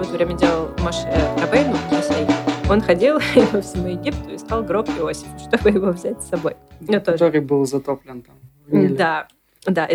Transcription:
0.00 1.15 C#3 medium
0.00 1.11 E4 medium
0.00 0.77 F#4 medium
0.00 1.12 G#4 medium
0.00 1.13 B4 medium
0.00 1.14 C#5 medium
0.00 closed hi-hat medium
0.04 3.55 B3 medium
0.04 tambourine medium
0.23 0.68 C#2 loud
0.41 1.23 C#4 medium
0.41 snare loud
0.41 closed hi-hat loud
0.41 tambourine medium
0.78 1.08 B1 medium
0.78 0.97 E4 medium
0.78 1.45 E5 loud
0.78 kick medium
0.78 closed hi-hat medium
0.78 tambourine soft
0.97 1.23 F#4 medium
1.13 2.63 B2 medium
1.13 1.45 B2 loud
1.13 1.21 C#4 medium
1.13 2.60 F#4 medium
1.13 2.61 A4 medium
1.13 kick loud
1.13 tambourine medium
1.17 2.60 D4 medium
1.17 2.62 C#5 medium
1.17 snare medium
1.37 snare medium
1.44 1.69 D5 medium
1.52 1.82 E2 loud
1.52 2.26 F#4 medium
1.52 snare medium
1.52 tambourine soft
1.68 1.95 F#5 loud
1.68 tambourine soft
1.74 snare medium
1.89 3.01 D4 medium
1.89 muted fingered electric bass stroke medium
1.89 snare medium
1.89 tambourine medium
1.93 2.18 D5 medium
2.09 2.23 F#2 medium
2.09 snare medium
2.17 2.53 E5 medium
2.26 2.56 B2 medium
2.26 3.38 F#4 medium
2.26 snare loud
2.26 tambourine soft
2.47 snare medium
2.61 2.94 B1 loud
2.61 5.60 B2 medium
2.61 5.55 D4 medium
2.61 5.56 F#4 soft
2.61 5.57 A4 medium
2.61 kick loud
2.61 closed hi-hat medium
2.66 5.58 C#5 medium
3.00 3.75 D4 medium
3.00 closed hi-hat medium
3.19 3.64 B1 medium
3.38 5.23 F#4 medium
3.38 snare loud
3.38 closed hi-hat loud
3.75 4.19 A1 medium
3.75 4.48 D4 medium
3.75 kick medium
3.75 closed hi-hat medium
4.12 4.86 A3 medium
4.12 kick medium
4.12 closed hi-hat medium
4.48 4.79 B1 medium
4.48 5.68 D4 medium
4.48 kick medium
4.48 closed hi-hat medium
4.86 5.16 C#2 medium
4.86 5.68 A3 medium
4.86 snare loud
4.86 closed hi-hat medium
5.23 5.53 D2 medium
5.23 6.35 F#4 medium
5.23 closed hi-hat medium
5.58 5.90 C#2 medium
5.58 9.11 C#3 medium
5.58 8.52 E4 medium
5.58 8.53 G#4 medium
5.58 8.54 B4 medium
5.58 kick loud
5.58 closed hi-hat medium
5.63 8.54 C#5 medium
5.96 6.72 C#4 medium
5.96 closed hi-hat medium
6.16 6.61 C#2 medium
6.35 8.19 F#4 medium
6.35 snare loud
6.35 closed hi-hat medium
6.71 7.16 B1 medium
6.71 7.45 C#4 medium
6.71 kick medium
6.71 closed hi-hat medium
7.08 7.82 B3 medium
7.08 kick medium
7.08 closed hi-hat medium
7.45 7.76 C#2 medium
7.45 9.14 C#4 medium
7.45 kick medium
7.45 closed hi-hat medium
7.82 8.13 D2 medium
7.82 9.14 B3 medium
7.82 snare medium
7.82 closed hi-hat medium
8.19 8.49 E2 medium
8.19 9.14 F#4 medium
8.19 kick medium
8.19 closed hi-hat medium

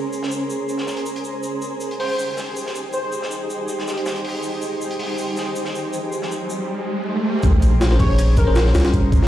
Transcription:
0.00 1.40 C#4 medium
0.00 7.39 G#4 medium
0.00 1.39 A#4 medium
0.00 7.39 C5 medium
0.13 shaker medium
0.23 snare medium
0.31 shaker medium
0.50 shaker medium
0.69 shaker medium
0.78 snare soft
0.87 snare soft
0.87 shaker medium
0.97 closed hi-hat soft
1.06 shaker medium
1.16 closed hi-hat soft
1.24 shaker medium
1.43 7.39 D#4 medium
1.43 7.39 G4 medium
1.43 shaker medium
1.62 shaker medium
1.81 shaker medium
1.91 closed hi-hat soft
1.99 2.06 C5 medium
1.99 open hi-hat medium
2.09 2.15 C5 medium
2.19 shaker medium
2.37 snare soft
2.37 shaker medium
2.56 shaker medium
2.66 snare soft
2.75 shaker medium
2.93 3.00 C5 medium
2.93 shaker medium
3.03 3.09 C5 medium
3.12 shaker medium
3.22 snare soft
3.31 shaker medium
3.50 shaker medium
3.68 shaker medium
3.79 snare soft
3.87 snare soft
3.87 shaker medium
3.97 closed hi-hat soft
4.06 snare loud
4.06 shaker medium
4.16 closed hi-hat soft
4.25 open hi-hat medium
4.43 riser medium
4.43 shaker medium
4.62 shaker medium
4.81 shaker medium
4.91 closed hi-hat soft
4.99 open hi-hat medium
5.18 shaker medium
5.37 snare soft
5.37 shaker medium
5.56 shaker medium
5.65 snare soft
5.75 shaker medium
5.93 shaker medium
6.12 shaker medium
6.22 snare medium
6.31 shaker medium
6.50 shaker medium
7.43 8.73 A#1 loud
7.43 9.27 G#3 medium
7.43 9.27 C#4 medium
7.43 9.27 A#4 medium
7.43 9.27 C5 medium
7.43 kick loud
7.43 closed hi-hat medium
7.43 sub drop medium
7.43 shaker medium
7.62 closed hi-hat medium
7.62 shaker medium
7.81 snare loud
7.81 closed hi-hat medium
7.81 shaker loud
7.91 8.45 C#4 medium
7.91 8.45 G#4 medium
7.91 8.45 A#4 medium
7.91 8.45 C5 loud
7.91 snare soft
7.91 closed hi-hat soft
7.99 8.06 C#5 medium
7.99 kick loud
7.99 closed hi-hat medium
7.99 open hi-hat medium
8.10 8.15 C#5 medium
8.19 closed hi-hat medium
8.19 shaker medium
8.37 8.60 A#4 loud
8.37 kick loud
8.37 snare soft
8.37 closed hi-hat medium
8.37 shaker medium
8.47 9.27 C#4 medium
8.47 9.27 G#4 medium
8.47 9.27 A#4 medium
8.47 9.27 C5 loud
8.56 snare loud
8.56 closed hi-hat medium
8.56 shaker medium
8.66 snare soft
8.75 9.11 C2 loud
8.75 snare medium
8.75 closed hi-hat medium
8.75 shaker medium
8.80 snare medium
8.80 closed hi-hat medium
8.85 snare loud
8.85 closed hi-hat medium
8.93 kick loud
8.93 closed hi-hat medium
8.93 shaker medium
9.12 9.27 G#1 medium
9.12 kick loud
9.12 closed hi-hat medium
9.12 shaker medium
9.22 snare medium
9.22 snare soft

